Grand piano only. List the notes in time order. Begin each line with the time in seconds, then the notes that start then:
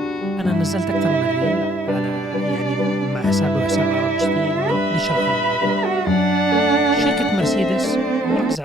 Already playing: G2 D4 G4 B4 D5 B5
0.21 G3
0.44 G2
0.93 G3 D4 B4
1.41 G3 D4 B4
1.87 G3 D4 B4
2.33 G3 D4 B4
2.78 G3 D4 B4
3.24 G2
3.70 G3 D4 B4
4.20 G3 D4 B4
4.70 G3 D4 B4
5.16 G3 D4 B4
5.61 G3 D4 B4
6.07 F#2
6.52 A3 D4 A4
6.97 A3 D4 A4
7.40 A3 D4 A4
7.84 A3 D4 A4
8.29 A3 D4 A4